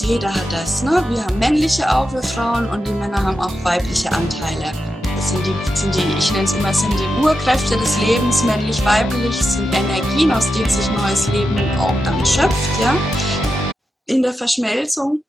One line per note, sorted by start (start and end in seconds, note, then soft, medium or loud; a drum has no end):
0.00 0.22 G1 medium
0.00 0.97 G2 medium
0.00 1.29 D3 medium
0.00 0.65 G3 medium
0.00 kick medium
0.00 closed hi-hat medium
0.35 0.54 G1 medium
0.35 0.96 B3 medium
0.35 snare medium
0.35 closed hi-hat medium
0.66 0.85 G1 medium
0.66 1.29 G3 medium
0.66 closed hi-hat soft
0.97 1.16 G1 medium
0.97 1.29 B3 medium
0.97 closed hi-hat soft
1.28 1.48 C2 medium
1.28 2.85 C3 medium
1.28 kick loud
1.28 closed hi-hat medium
1.60 1.79 C2 medium
1.60 3.17 G3 medium
1.60 closed hi-hat medium
1.91 2.10 C2 medium
1.91 2.53 C4 medium
1.91 kick medium
1.91 closed hi-hat medium
2.22 2.42 C2 medium
2.22 2.84 E4 medium
2.22 snare medium
2.22 closed hi-hat medium
2.54 2.73 C2 medium
2.54 3.17 C4 medium
2.54 closed hi-hat medium
2.85 3.04 C2 medium
2.85 3.17 E4 medium
2.85 closed hi-hat medium
3.17 3.36 D1 medium
3.17 4.73 D2 medium
3.17 kick medium
3.17 closed hi-hat medium
3.48 3.67 D1 medium
3.48 3.78 A2 medium
3.48 closed hi-hat medium
3.79 3.98 D1 medium
3.79 4.41 A2 medium
3.79 kick medium
3.79 closed hi-hat medium
4.11 4.30 D1 medium
4.11 4.72 D3 medium
4.11 snare medium
4.11 closed hi-hat medium
4.41 4.60 D1 medium
4.41 5.04 A2 medium
4.41 closed hi-hat medium
4.72 4.91 A1 medium
4.72 5.03 D3 medium
4.72 closed hi-hat medium
5.03 5.57 G1 loud
5.03 6.27 G2 medium
5.03 5.34 G2 medium
5.03 5.34 D3 loud
5.03 6.28 D3 loud
5.03 5.34 G3 medium
5.03 6.31 G3 medium
5.03 kick loud
5.03 closed hi-hat medium
5.35 5.64 G2 medium
5.35 5.64 D3 medium
5.35 5.68 D5 medium
5.35 closed hi-hat medium
5.67 6.19 G1 medium
5.67 5.95 G2 medium
5.67 5.95 D3 medium
5.67 5.99 F5 medium
5.67 kick medium
5.67 closed hi-hat medium
5.98 6.58 G2 medium
5.98 6.59 D3 medium
5.98 6.59 G3 loud
5.98 6.31 E5 loud
5.98 snare loud
5.98 closed hi-hat medium
6.28 6.56 G1 medium
6.28 6.89 G2 medium
6.28 6.90 D3 medium
6.28 6.94 G3 medium
6.28 6.60 D5 loud
6.28 closed hi-hat medium
6.60 6.86 G1 medium
6.60 6.88 G2 medium
6.60 6.89 D3 medium
6.60 6.78 D5 medium
6.60 closed hi-hat medium
6.78 6.93 B4 medium
6.91 7.18 G1 loud
6.91 8.14 G2 medium
6.91 7.21 G2 medium
6.91 7.21 D3 loud
6.91 8.15 D3 medium
6.91 7.21 G3 medium
6.91 8.19 G3 medium
6.91 7.22 C5 medium
6.91 kick loud
6.91 closed hi-hat medium
7.22 7.49 G1 medium
7.22 7.51 G2 medium
7.22 7.51 D3 medium
7.22 7.53 D5 medium
7.22 closed hi-hat medium
7.54 7.81 G1 medium
7.54 7.82 G2 medium
7.54 7.82 D3 medium
7.54 7.72 D5 medium
7.54 kick medium
7.54 closed hi-hat medium
7.72 7.85 C5 medium
7.85 8.11 G1 medium
7.85 8.46 G2 medium
7.85 8.46 D3 medium
7.85 8.46 G3 loud
7.85 8.52 C5 medium
7.85 snare loud
7.85 closed hi-hat medium
8.15 8.43 G1 medium
8.15 8.76 G2 medium
8.15 8.77 D3 medium
8.15 8.80 G3 medium
8.15 closed hi-hat medium
8.47 8.74 D2 medium
8.47 8.75 G2 medium
8.47 8.76 D3 medium
8.47 closed hi-hat medium
8.78 9.31 C2 loud
8.78 10.01 C3 medium
8.78 9.08 C3 medium
8.78 9.08 G3 medium
8.78 10.04 G3 medium
8.78 9.08 C4 loud
8.78 10.02 C4 medium
8.78 kick loud
8.78 closed hi-hat medium
9.10 9.38 C3 medium
9.10 9.38 G3 medium
9.10 9.40 D5 medium
9.10 closed hi-hat medium
9.41 9.93 C2 medium
9.41 9.69 C3 medium
9.41 9.69 G3 medium
9.41 9.70 F5 medium
9.41 kick medium
9.41 closed hi-hat medium
9.72 10.32 C3 medium
9.72 10.32 G3 loud
9.72 10.32 C4 loud
9.72 10.03 E5 loud
9.72 snare loud
9.72 closed hi-hat medium
10.03 10.29 C2 medium
10.03 10.63 C3 medium
10.03 10.65 G3 medium
10.03 10.65 C4 medium
10.03 10.32 D5 medium
10.03 closed hi-hat medium
10.34 10.60 C2 medium
10.34 10.62 C3 medium
10.34 10.62 G3 medium
10.34 10.66 D5 loud
10.34 closed hi-hat medium
10.64 10.91 C2 loud
10.64 11.86 C3 medium
10.64 10.94 C3 medium
10.64 10.94 G3 loud
10.64 11.87 G3 medium
10.64 10.94 C4 loud
10.64 11.88 C4 loud
10.64 12.16 E5 medium
10.64 kick loud
10.64 snare medium
10.96 11.22 C2 medium
10.96 11.24 C3 medium
10.96 11.24 G3 medium
10.96 snare medium
11.27 11.53 C2 loud
11.27 11.55 C3 medium
11.27 11.55 G3 medium
11.27 high tom medium
11.57 11.84 C2 medium
11.57 12.17 C3 medium
11.57 12.17 G3 loud
11.57 12.18 C4 loud
11.57 mid tom medium
11.74 mid tom medium
11.88 12.15 C2 medium
11.88 12.48 C3 medium
11.88 12.49 G3 medium
11.88 12.50 C4 medium
11.88 mid tom medium
12.05 floor tom medium
12.13 12.20 A4 medium
12.19 12.46 F1 medium
12.19 12.47 C3 medium
12.19 12.47 G3 medium
12.19 12.52 B4 medium
12.19 floor tom medium
12.35 floor tom medium
12.50 12.72 G1 loud
12.50 13.12 G2 medium
12.50 13.12 D3 medium
12.50 12.82 G3 loud
12.50 12.82 B3 loud
12.50 12.81 D4 loud
12.50 12.79 G4 medium
12.50 12.84 B4 medium
12.50 kick loud
12.50 crash loud
12.80 13.03 G1 medium
12.80 13.43 G3 medium
12.80 13.43 B3 medium
12.80 13.42 D4 medium
12.80 13.41 G4 medium
12.80 13.11 D5 medium
12.80 ride medium
13.13 13.34 G1 medium
13.13 13.45 E5 medium
13.13 ride medium
13.42 13.65 G1 loud
13.42 13.73 G2 medium
13.42 13.73 D3 medium
13.42 13.72 G3 medium
13.42 13.73 B3 medium
13.42 13.73 D4 medium
13.42 13.73 G4 medium
13.42 kick medium
13.42 snare loud
13.42 ride medium
13.47 13.73 D5 medium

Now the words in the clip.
Jeder hat das. Ne? Wir haben männliche auch, wir Frauen, und die Männer haben auch weibliche Anteile. Das sind die, sind die, ich nenne es immer, sind die Urkräfte des Lebens, männlich, weiblich, sind Energien, aus denen sich neues Leben auch dann schöpft, ja, in der Verschmelzung.